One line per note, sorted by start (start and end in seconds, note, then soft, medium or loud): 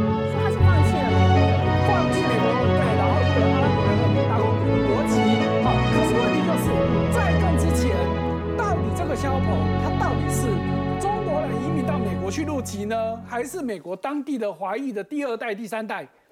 0.00 0.57 F#2 soft
0.00 0.60 C#3 soft
0.00 1.09 A3 soft
0.00 0.45 C#4 soft
0.00 0.31 A4 soft
0.00 0.33 A4 soft
0.00 0.18 C#5 soft
0.00 0.29 C#5 soft
0.06 0.16 F#2 soft
0.06 0.59 A4 soft
0.06 0.30 C#5 medium
0.06 1.62 A5 soft
0.20 1.62 C#5 soft
0.33 0.41 F#2 soft
0.33 1.62 A4 soft
0.33 0.58 B4 soft
0.46 0.92 C#4 soft
0.58 1.06 F#1 soft
0.58 1.62 F#2 soft
0.58 1.56 F#2 medium
0.58 1.31 F#2 medium
0.58 0.82 F#3 soft
0.58 0.82 F#4 soft
0.58 1.09 A4 medium
0.58 0.82 C#5 soft
0.76 1.62 C#3 soft
0.83 1.09 A3 soft
0.83 1.09 C#4 soft
0.83 1.10 A4 soft
0.83 1.10 F#5 soft
0.93 1.63 C#4 soft
1.09 1.35 F#3 soft
1.09 1.43 A3 soft
1.09 1.35 F#4 soft
1.09 1.35 C#5 soft
1.09 1.35 F#5 medium
1.27 1.55 G#3 soft
1.35 1.61 A3 soft
1.35 1.60 C#4 soft
1.35 1.60 A4 soft
1.35 1.48 D#5 medium
1.35 1.60 F#5 soft
1.44 1.63 A3 soft
1.49 1.61 C#5 soft
1.60 2.08 B1 soft
1.60 2.62 B2 soft
1.60 2.64 B2 soft
1.60 1.84 D#4 soft
1.60 1.84 F#4 soft
1.60 1.85 B4 soft
1.60 2.11 D#5 medium
1.78 3.11 F#3 soft
1.86 2.12 B3 soft
1.86 2.11 D#4 soft
1.86 2.12 F#4 soft
1.86 2.12 D#5 soft
1.95 2.64 B4 soft
2.12 2.44 B3 soft
2.12 2.37 D#4 soft
2.12 2.37 F#4 soft
2.12 2.37 B4 soft
2.12 2.36 D#5 medium
2.29 2.57 A3 soft
2.37 2.62 B3 soft
2.37 2.63 D#4 soft
2.37 2.62 F#4 soft
2.37 2.49 C#5 medium
2.37 2.62 D#5 soft
2.45 2.64 B3 soft
2.50 2.62 B4 medium
2.62 3.09 F#1 soft
2.62 3.61 F#2 soft
2.62 3.65 F#2 soft
2.62 2.86 F#3 soft
2.62 2.86 F#4 soft
2.62 3.12 C#5 medium
2.62 2.86 C#5 soft
2.79 3.65 C#3 soft
2.86 3.13 A3 soft
2.86 3.12 C#4 soft
2.86 3.12 A4 soft
2.86 3.13 F#5 soft
2.95 3.65 C#4 soft
3.12 3.46 F#3 soft
3.12 3.38 F#3 soft
3.12 3.38 F#4 soft
3.12 3.38 C#5 soft
3.12 3.38 D#5 medium
3.31 3.59 E3 soft
3.36 3.63 A3 soft
3.36 3.63 C#4 soft
3.36 3.62 A4 soft
3.36 3.63 C#5 medium
3.36 3.62 F#5 soft
3.47 3.66 F#3 soft
3.61 4.11 G#1 soft
3.61 4.64 G#2 soft
3.61 4.66 G#2 soft
3.61 3.86 E3 soft
3.61 3.87 B3 soft
3.61 3.86 G#4 soft
3.61 4.14 B4 medium
3.81 4.66 G#3 soft
3.87 4.13 G#3 soft
3.87 4.13 E4 soft
3.87 4.13 B4 soft
3.97 4.96 E4 soft
4.12 4.38 E3 soft
4.12 4.38 B3 soft
4.12 4.46 B3 soft
4.12 4.39 G#4 soft
4.12 4.22 C#5 medium
4.31 4.59 A3 soft
4.37 4.63 G#3 soft
4.37 4.64 E4 soft
4.37 4.46 B4 soft
4.37 4.64 B4 soft
4.47 4.66 B3 soft
4.63 5.10 A1 soft
4.63 5.62 A2 medium
4.63 5.66 A2 soft
4.63 4.86 A3 soft
4.63 4.87 C#4 soft
4.63 5.13 A4 medium
4.63 4.88 A4 soft
4.81 5.66 E3 soft
4.88 5.14 E3 soft
4.88 5.12 A3 soft
4.88 5.14 E4 soft
4.88 5.15 C#5 soft
4.98 5.66 E4 soft
5.13 5.39 A3 soft
5.13 5.39 C#4 soft
5.13 5.47 C#4 soft
5.13 5.40 C#4 soft
5.13 5.40 A4 soft
5.13 5.39 F#5 medium
5.31 5.59 B3 soft
5.40 5.65 E3 soft
5.40 5.65 A3 soft
5.40 5.65 E4 soft
5.40 5.65 C#5 soft
5.40 5.45 D#5 medium
5.48 5.67 C#4 soft
5.53 5.65 C#5 soft
5.64 6.11 B1 soft
5.64 6.65 B2 medium
5.64 6.67 B2 soft
5.64 5.88 F#3 soft
5.64 5.88 B3 soft
5.64 5.88 F#4 soft
5.64 6.13 D#5 medium
5.83 6.67 F#3 soft
5.91 6.15 A3 soft
5.91 6.16 D#4 soft
5.91 6.16 A4 soft
5.99 6.68 A4 soft
6.14 6.40 F#3 soft
6.14 6.40 B3 soft
6.14 6.48 B3 soft
6.14 6.40 F#4 soft
6.14 6.39 D#5 medium
6.32 6.60 A3 soft
6.39 6.65 A3 soft
6.39 6.65 D#4 soft
6.39 6.65 A4 soft
6.39 6.52 C#5 medium
6.49 7.15 B3 soft
6.49 6.57 B4 soft
6.64 7.12 E1 soft
6.64 8.49 E2 soft
6.64 6.88 E3 soft
6.64 7.66 E3 soft
6.64 6.89 B3 soft
6.64 6.89 G#4 soft
6.64 7.14 C#5 medium
6.83 7.82 E4 soft
6.91 7.16 G#3 soft
6.91 7.16 E4 soft
6.91 7.16 B4 soft
7.00 7.99 G#4 soft
7.15 7.42 E3 soft
7.15 7.50 B3 soft
7.15 7.42 B3 soft
7.15 7.41 G#4 soft
7.15 7.41 D#5 medium
7.33 7.61 A3 soft
7.40 7.67 G#3 soft
7.40 7.67 E4 soft
7.40 7.67 B4 soft
7.40 7.48 C#5 soft
7.51 8.17 B3 soft
7.66 8.72 E3 soft
7.66 7.91 E3 soft
7.66 7.91 B3 soft
7.66 7.90 G#4 soft
7.66 8.16 B4 soft
7.83 8.71 E4 soft
7.93 8.18 G#3 soft
7.93 8.18 E4 soft
7.93 8.18 B4 soft
8.00 8.71 G#4 soft
8.17 8.44 E3 soft
8.17 8.52 B3 soft
8.17 8.44 B3 soft
8.17 8.43 G#4 soft
8.35 8.64 A3 soft
8.43 8.69 G#3 soft
8.43 8.70 E4 soft
8.43 8.70 B4 soft
8.53 8.72 B3 soft
8.69 12.10 F#1 soft
8.69 12.10 F#2 soft
8.69 12.11 F#2 soft
8.69 12.60 F#2 soft
8.69 12.10 A3 soft
8.69 12.12 C#4 soft
8.69 12.10 F#4 soft
8.69 12.12 F#4 soft
8.76 12.46 F#3 soft
8.84 12.25 F#4 soft
8.91 12.32 A4 soft
8.98 12.39 F#5 soft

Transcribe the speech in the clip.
所以他是放弃了美国的，放弃美国公民对，然后入了阿拉伯联合大公国的国籍。好，可是问题就是在更之前，到底这个肖鹏他到底是中国人移民到美国去入籍呢，还是美国当地的华裔的第二代、第三代？